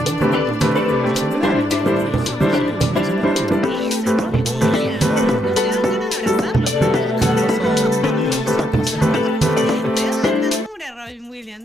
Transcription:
Already playing: string section D4 D5
0.06 muted clean electric guitar stroke, open hi-hat, high bongo, shaker
0.21 grand piano A3 C4 G4 B4, high conga, shaker
0.32 clean electric guitar C4 G4 A4 B4, shaker
0.49 high bongo
0.61 grand piano A3 C4 G4 B4, muted clean electric guitar stroke, open hi-hat, high conga, shaker
0.76 clean electric guitar C4 G4 A4 B4, high bongo, shaker
0.88 shaker
1.04 grand piano A3 C4 G4
1.16 open hi-hat, high bongo, shaker
1.31 shaker
1.43 grand piano G3 D4 E4 C5, clean electric guitar D4 E4 G4 C5, high bongo, shaker
1.70 clean electric guitar D4 E4 G4 C5, open hi-hat, shaker
1.86 grand piano G3 D4 E4 C5, high bongo, shaker
1.99 shaker
2.14 high bongo, low conga
2.25 muted clean electric guitar stroke, open hi-hat, shaker
2.40 grand piano G3 D4 E4 C5, high conga, shaker
2.53 clean electric guitar D4 E4 G4 C5, high bongo, shaker
2.81 muted clean electric guitar stroke, open hi-hat, high bongo, high conga, low conga, shaker
2.95 grand piano G3 D4 E4 D5, clean electric guitar D4 E4 G4 C5, shaker
3.09 shaker
3.23 grand piano G3 D4 E4 C5, high bongo
3.36 open hi-hat, shaker
3.51 grand piano G3 D4 E4 D5, high bongo, shaker
3.63 grand piano A3 C4 G4 B4, string section A3 A4, clean electric guitar C4 G4 A4 B4, kick, mid tom, cabasa
3.91 open hi-hat, cabasa
4.06 grand piano A3 C4 G4 B4, cabasa
4.19 kick, mid tom, cabasa
4.34 muted clean electric guitar stroke, low conga
4.46 muted clean electric guitar stroke, open hi-hat, cabasa
4.61 grand piano A3 C4 G4 B4, high conga, cabasa
4.73 clean electric guitar C4 G4 A4 D5, kick, mid tom, cabasa
5.01 grand piano A3 C4 G4 B4, open hi-hat, high conga, cabasa
5.16 clean electric guitar C4 G4 A4 B4, cabasa
5.29 kick, mid tom, cabasa
5.43 grand piano G3 B3 F#4 B4
5.56 clean electric guitar F#4 G4 A4 B4, open hi-hat, cabasa
5.72 cabasa
5.83 grand piano G3 B3 F#4 A4, kick, mid tom, cabasa
6.11 open hi-hat, cabasa
6.26 grand piano G3 B3 F#4 A4, cabasa
6.39 kick, mid tom, cabasa
6.54 muted clean electric guitar stroke, low conga
6.66 clean electric guitar D5, muted clean electric guitar stroke, open hi-hat, cabasa
6.81 grand piano G3 B3 F#4 A4, high conga, cabasa
6.94 clean electric guitar F#4 G4 A4 B4 E5, kick, mid tom, cabasa
7.21 grand piano G3 B3 A4 F#5, clean electric guitar F#5, open hi-hat, high conga, low conga, cabasa
7.36 clean electric guitar F#4 G4 A4 B4, cabasa
7.49 clean electric guitar B5, kick, mid tom, cabasa
7.64 grand piano G3 B3 B4 F#5
7.76 muted clean electric guitar stroke, open hi-hat, cabasa
7.92 cabasa
8.03 grand piano A3 C4 G4 B4, clean electric guitar C4 G4 A4 B4, kick, mid tom, cabasa
8.32 open hi-hat, cabasa
8.46 grand piano A3 C4 G4 B4, cabasa
8.59 kick, mid tom, cabasa
8.73 muted clean electric guitar stroke, low conga
8.86 muted clean electric guitar stroke, open hi-hat, cabasa
9.01 grand piano A3 C4 G4 B4, high conga, cabasa
9.14 clean electric guitar C4 G4 A4 B4, kick, mid tom, cabasa
9.41 grand piano A3 C4 G4 B4, open hi-hat, high conga, cabasa
9.57 clean electric guitar C4 G4 A4 D5, cabasa
9.69 kick, mid tom, cabasa
9.84 grand piano A3 C4 G4
9.97 muted clean electric guitar stroke, open hi-hat, cabasa
10.12 cabasa
10.23 grand piano G3 D4 E4 C5, clean electric guitar D4 E4 G4 C5, kick, mid tom, cabasa
10.51 open hi-hat, cabasa

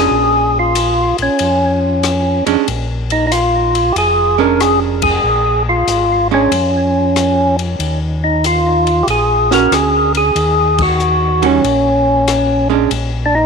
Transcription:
Already playing: hollow-body jazz guitar G#3 C#4 D4, tonewheel organ G#4
0.11 tonewheel organ A#1
0.59 tonewheel organ F4
0.75 hi-hat pedal, ride
1.18 tonewheel organ A#1, ride
1.22 tonewheel organ C#4
1.39 tonewheel organ F2, ride
2.03 cross-stick, hi-hat pedal, ride
2.46 tonewheel organ F2, hollow-body jazz guitar G#3 C#4 D4, ride
2.68 tonewheel organ A#1, ride
3.10 tonewheel organ D#4, ride
3.27 tonewheel organ D#4
3.31 tonewheel organ F4, hi-hat pedal, ride
3.75 ride
3.92 tonewheel organ F1 G4, ride
3.98 tonewheel organ G#4
4.38 hollow-body jazz guitar G#3 C#4 D4, tonewheel organ A#4
4.60 tonewheel organ G#4, cross-stick, hi-hat pedal, ride
5.02 tonewheel organ G#4, kick, ride
5.24 tonewheel organ A#1
5.69 tonewheel organ F4
5.88 tonewheel organ G#1, hi-hat pedal, ride
6.31 hollow-body jazz guitar G#3 C#4 D4, tonewheel organ C#4
6.51 tonewheel organ F2, ride
7.16 cross-stick, hi-hat pedal, ride
7.59 ride
7.79 tonewheel organ D#2, ride
8.24 tonewheel organ D#4
8.44 tonewheel organ F4, hi-hat pedal, ride
8.87 ride
9.03 tonewheel organ G4
9.07 tonewheel organ A#1 G#4, ride
9.51 hollow-body jazz guitar C#4 F#4, tonewheel organ A#4, snare
9.71 tonewheel organ D2 G#4, cross-stick, hi-hat pedal, ride
10.15 tonewheel organ G#4, ride
10.35 tonewheel organ D#2, ride
10.78 tonewheel organ F#4, kick, ride
11.00 hi-hat pedal
11.42 hollow-body jazz guitar D#3 G3 C#4 F#4, tonewheel organ C#4, ride
11.64 tonewheel organ A#1, ride
12.28 cross-stick, hi-hat pedal, ride
12.70 hollow-body jazz guitar G#3 C#4 D4
12.90 tonewheel organ A#1, ride
13.26 tonewheel organ D4
13.35 tonewheel organ D#4

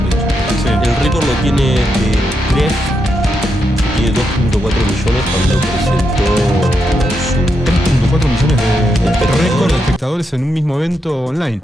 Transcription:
Already playing: distorted electric guitar G2, oud D#4
0.11 picked electric bass C1, distorted electric guitar C2 G2, oud A#3, kick, ride bell
0.29 picked electric bass G1, distorted electric guitar C2 G2 C3, kick
0.39 kick
0.48 picked electric bass F1, distorted electric guitar C2 G2, oud D#4, snare, ride bell
0.65 picked electric bass C2, distorted electric guitar C2 G2, oud F4
0.84 picked electric bass C1, distorted electric guitar C2 G2 C3, kick, ride bell
1.03 picked electric bass C1, distorted electric guitar C2 G2, oud C4, kick
1.12 kick
1.20 picked electric bass C1, distorted electric guitar C2 G2 C3, oud A#2 G3, snare, ride bell
1.39 picked electric bass C1, distorted electric guitar C2 G2
1.57 picked electric bass C1, distorted electric guitar C2 G2, kick, ride bell
1.76 picked electric bass C1, distorted electric guitar C2 G2 C3, kick
1.85 kick
1.94 picked electric bass E1, distorted electric guitar C2 G2, snare, ride bell
2.13 picked electric bass F1, distorted electric guitar F2 C3 F3, kick
2.31 picked electric bass C1, distorted electric guitar C2 G2 C3, ride bell
2.50 picked electric bass C1, distorted electric guitar C2 G2, oud G4, kick
2.60 kick
2.66 picked electric bass C1, distorted electric guitar C2 G2 C3, ride bell
2.70 snare
2.85 picked electric bass C1, distorted electric guitar C2 G2, oud G4
3.04 picked electric bass C1, distorted electric guitar C2 G2, oud F4, kick, ride bell
3.23 picked electric bass G1, distorted electric guitar C2 G2 C3, oud D#4, kick
3.34 kick
3.42 picked electric bass F1, distorted electric guitar C2 G2, snare, ride bell
3.61 distorted electric guitar C2 G2, picked electric bass C2
3.78 picked electric bass C1, distorted electric guitar C2 G2 C3, kick, ride bell
3.97 picked electric bass C1, distorted electric guitar C2 G2, kick
4.07 kick
4.14 picked electric bass C1, distorted electric guitar C2 G2 C3, snare, ride bell
4.34 picked electric bass C1, distorted electric guitar C2 G2
4.52 picked electric bass C1, distorted electric guitar C2 G2, kick, ride bell
4.69 picked electric bass C1, distorted electric guitar C2 G2 C3, kick
4.80 kick
4.88 picked electric bass C1, distorted electric guitar C2 G2, snare, ride bell
5.06 picked electric bass D#1, distorted electric guitar D#2 A#2 D#3, kick
5.25 picked electric bass F1, distorted electric guitar F2 C3 F3, crash
5.42 picked electric bass F1, distorted electric guitar F2 C3, kick
5.50 oud C5, kick
5.61 picked electric bass F1, distorted electric guitar F2 C3 F3, oud F4, snare, ride bell
5.76 picked electric bass F1, distorted electric guitar F2 C3, oud D#4
5.86 oud C5
5.96 picked electric bass F1, distorted electric guitar F2 C3, oud F4, kick, ride bell
6.13 distorted electric guitar F2 C3 F3, oud D#4
6.18 picked electric bass C1, kick
6.25 oud C5, kick
6.34 picked electric bass A#1, distorted electric guitar F2 C3, snare, ride bell
6.39 oud F4
6.49 oud D#4
6.54 distorted electric guitar F2 C3, picked electric bass F2
6.63 oud C5
6.71 picked electric bass F1, distorted electric guitar F2 C3 F3, oud F4, kick, ride bell
6.87 distorted electric guitar F2, oud D#4
6.91 picked electric bass F1, distorted electric guitar C3, kick
7.00 oud C4, kick
7.08 picked electric bass F1, distorted electric guitar F2 C3 F3, snare, ride bell
7.29 picked electric bass F1, distorted electric guitar F2 C3
7.47 picked electric bass F1, distorted electric guitar F2 C3, kick, ride bell
7.66 picked electric bass F1, distorted electric guitar F2 C3 F3, kick
7.76 kick
7.84 picked electric bass F1, distorted electric guitar F2 C3, snare, ride bell
8.03 picked electric bass C2, distorted electric guitar F2 C3
8.21 picked electric bass A#1, distorted electric guitar A#2 F3 A#3, kick, ride bell
8.39 picked electric bass A#1, distorted electric guitar A#2 F3, kick
8.50 kick
8.57 picked electric bass A#1, distorted electric guitar A#2 F3 A#3, oud F5, snare, ride bell
8.77 picked electric bass A#1, distorted electric guitar A#2 F3
8.95 picked electric bass A#1, distorted electric guitar A#2 F3, kick, ride bell
9.07 oud F5
9.13 picked electric bass F1, distorted electric guitar A#2 F3 A#3, kick
9.21 oud C5, kick
9.32 picked electric bass D#2, distorted electric guitar A#2 F3, oud A#4, snare, ride bell
9.45 oud C5
9.50 distorted electric guitar A#2 F3, picked electric bass A#2
9.59 oud A#4
9.68 picked electric bass A#1, distorted electric guitar A#2 F3 A#3, oud G4, kick, ride bell
9.83 picked electric bass A#1, distorted electric guitar A#2 F3, oud F4
9.88 kick
9.93 oud G4

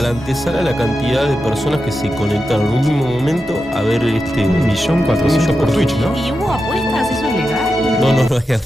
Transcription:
Already playing: double bass section C#2, synth drone C#2, cello section C#3, viola section E4, violin section G#5
0.00 viola section G#3
1.21 grand piano C#4 C#5
1.59 violin section F#5
3.21 double bass section C#2, synth drone C#2, cello section C#3, viola section G#3 E4, violin section E5
4.85 violin section D#5
5.65 violin section C#5
6.46 double bass section A1, synth drone A1, cello section A2, viola section A3 E4, violin section A5, taiko
6.87 grand piano C4 C5
7.27 violin section F#5
8.09 violin section E5

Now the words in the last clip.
la antesala la cantidad de personas que se conectaron en un mismo momento a ver este Un millón cuatrocientos un millón por Twitch, ¿no? ¿Y hubo apuestas? ¿Eso es legal? No, no, no,